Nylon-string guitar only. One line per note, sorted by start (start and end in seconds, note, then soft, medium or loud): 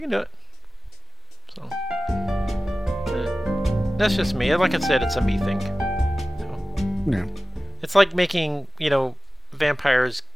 2.08 2.85 G3 soft
2.08 2.44 A#3 soft
2.08 2.44 F4 soft
2.08 2.45 A4 soft
2.48 2.87 A#3 soft
2.48 2.87 F4 soft
2.48 2.87 A4 soft
2.87 3.63 D3 soft
3.06 3.42 A#3 medium
3.06 3.43 F4 medium
3.06 3.43 A4 medium
3.45 4.00 G3 medium
3.45 4.01 C4 soft
3.45 4.01 D#4 medium
3.65 4.41 A2 soft
4.04 4.30 G3 soft
4.04 4.30 C4 soft
4.04 4.30 D#4 soft
4.43 5.19 D3 soft
4.43 4.54 F#3 soft
4.43 4.55 C4 soft
4.43 4.55 D#4 medium
4.62 4.98 F#3 medium
4.62 4.98 C4 medium
4.62 4.98 D#4 medium
5.01 5.57 A#3 medium
5.01 5.57 F4 medium
5.01 5.57 A4 medium
5.20 5.97 G3 soft
5.80 6.35 A#3 medium
5.80 6.35 F4 medium
5.80 6.36 A4 medium
5.99 6.75 D3 soft
6.38 6.91 A#3 soft
6.38 6.91 F4 soft
6.38 6.92 A4 medium
6.78 7.54 G3 soft
7.16 7.42 A#3 soft
7.16 7.42 F4 soft
7.16 7.42 A4 medium
7.56 8.32 D3 soft
7.56 8.11 A#3 soft
7.56 8.11 F4 soft
7.56 8.12 A4 soft
8.14 8.31 A#3 medium
8.14 8.31 F4 soft
8.14 8.31 A4 medium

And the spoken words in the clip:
can do it. So, eh, that's just me. Like I said, it's a me thing. So yeah. It's like making you know vampires